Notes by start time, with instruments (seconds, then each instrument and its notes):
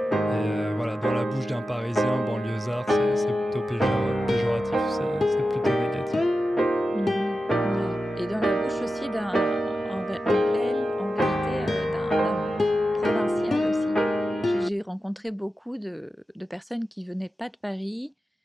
Already playing: grand piano A#3 D#4 G4 A#4 D5, nylon-string guitar C5
0.11 grand piano G#2 D#3 G#3 D#4 G4 C5, nylon-string guitar D#4
1.03 grand piano G#3 D#4 G4 C5
1.96 grand piano G#3 D#4 G4 C5
2.87 grand piano G#3 D#4 D5 G5, nylon-string guitar G#4
3.80 grand piano C2 G2 A#3 D#4 G4 C5, nylon-string guitar G4
4.29 nylon-string guitar A#4
4.72 grand piano A#3 D#4 C5 G5
5.21 nylon-string guitar G#4
5.64 grand piano A#3 D#4 G4 D5, nylon-string guitar G4
6.13 nylon-string guitar F4
6.57 grand piano A#3 D#4 G4 C5
7.07 nylon-string guitar G4
7.49 grand piano A#1 A#2 A#3 D#4 G4 D5
8.42 grand piano A#3 D#4 G4 D5
9.33 grand piano A#3 D#4 G4 D5
10.26 grand piano A#3 D#4 F4 C5, nylon-string guitar G#4
10.34 grand piano G5
11.18 grand piano G#1 D#2 G#3 D#4 G4 C5, nylon-string guitar G4
11.68 nylon-string guitar A#4
12.10 grand piano G#3 D#4 A#4 G5
12.19 grand piano C5
12.60 nylon-string guitar G#4
13.03 grand piano G#3 D#4 G4 A#4, nylon-string guitar F4
13.51 nylon-string guitar D#4
13.95 grand piano G#3 D#4 G4 A#4
14.44 nylon-string guitar F4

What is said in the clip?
et euh, voilà, dans la bouche d'un Parisien, banlieusard, c'est plutôt péjoratif, c'est plutôt négatif. Ouais. Et dans la bouche aussi d'un, en, en, réel, en vérité, euh, d'un provincial aussi. J'ai rencontré beaucoup de, de, personnes qui venaient pas de Paris,